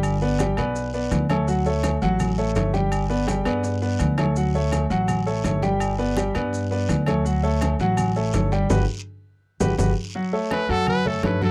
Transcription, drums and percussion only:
0.03 high conga, low agogo, long guiro, maracas
0.21 high conga, maracas
0.39 high conga, low timbale, low agogo, short guiro, maracas
0.57 low agogo, short guiro, maracas
0.76 high conga, long guiro, maracas
0.94 high conga, maracas
1.11 high conga, low timbale, low agogo, short guiro, maracas
1.29 high conga, low agogo, short guiro, maracas
1.48 high conga, long guiro, maracas
1.66 high conga, maracas
1.83 high conga, low timbale, low agogo, short guiro, maracas
2.02 high conga, short guiro, maracas
2.20 high conga, low conga, low agogo, long guiro, maracas
2.38 high conga, maracas
2.55 high conga, low timbale, low agogo, short guiro, maracas
2.74 high conga, short guiro, maracas
2.92 high conga, low agogo, long guiro, maracas
3.10 high conga, maracas
3.28 high conga, high timbale, low agogo, short guiro, maracas
3.45 high conga, high timbale, low agogo, short guiro, maracas
3.63 high conga, high timbale, long guiro, maracas
3.82 high conga, maracas
3.99 high conga, low timbale, low agogo, short guiro, maracas
4.18 high conga, low timbale, low agogo, short guiro, maracas
4.36 high conga, long guiro, maracas
4.55 high conga, maracas
4.72 high conga, low timbale, low agogo, short guiro, maracas
4.91 high conga, short guiro, maracas
5.08 high conga, low conga, low agogo, long guiro, maracas
5.27 high conga, maracas
5.44 high conga, low timbale, low agogo, short guiro, maracas
5.62 high conga, short guiro, maracas
5.80 high conga, low agogo, long guiro, maracas
5.99 high conga, maracas
6.17 high conga, low timbale, low agogo, short guiro, maracas
6.35 high conga, low agogo, short guiro, maracas
6.53 high conga, long guiro, maracas
6.71 high conga, maracas
6.89 high conga, low timbale, low agogo, short guiro, maracas
7.06 high conga, low agogo, short guiro, maracas
7.26 long guiro, maracas
7.44 high conga, maracas
7.61 high conga, low timbale, low agogo, short guiro, maracas
7.80 high conga, short guiro, maracas
7.97 high conga, low conga, low agogo, long guiro, maracas
8.16 high conga, maracas
8.33 high conga, low timbale, low agogo, short guiro, maracas
8.52 short guiro, maracas
8.70 high conga, high timbale, long guiro, maracas
9.61 high conga, high timbale, long guiro, maracas
9.78 high conga, high timbale, long guiro, maracas
10.15 high conga
10.33 high conga
10.51 high conga, low timbale, low agogo, short guiro
10.69 high conga, short guiro
10.87 high conga, low conga, low agogo, long guiro
11.06 high conga, low conga
11.23 high conga, low timbale, low agogo, short guiro
11.42 high conga, short guiro

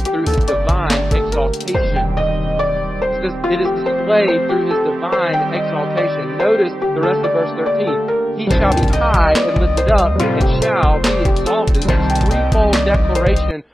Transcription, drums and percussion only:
0.05 closed hi-hat
0.26 closed hi-hat, open hi-hat
0.34 closed hi-hat
0.38 kick, closed hi-hat
0.48 closed hi-hat
0.69 kick, closed hi-hat
0.90 snare, clap, closed hi-hat
1.11 kick, closed hi-hat
1.32 closed hi-hat
1.54 closed hi-hat
1.61 closed hi-hat
1.68 closed hi-hat
8.51 kick, closed hi-hat
8.72 closed hi-hat
8.77 closed hi-hat
8.83 kick, closed hi-hat
8.88 closed hi-hat
8.93 closed hi-hat
9.14 kick, closed hi-hat
9.35 snare, clap, closed hi-hat
9.56 kick
9.77 closed hi-hat
9.88 kick
9.98 closed hi-hat
10.20 closed hi-hat
10.41 kick, closed hi-hat
10.62 closed hi-hat
10.83 kick
11.04 snare, clap, closed hi-hat
11.25 kick, closed hi-hat
11.36 closed hi-hat
11.46 closed hi-hat
11.68 kick, closed hi-hat
11.75 closed hi-hat
11.82 closed hi-hat
11.89 kick, closed hi-hat
12.10 closed hi-hat
12.15 closed hi-hat
12.21 kick, closed hi-hat
12.26 closed hi-hat
12.31 closed hi-hat
12.52 kick, closed hi-hat
12.73 snare, clap, closed hi-hat
12.94 kick
13.15 closed hi-hat
13.27 kick
13.36 closed hi-hat

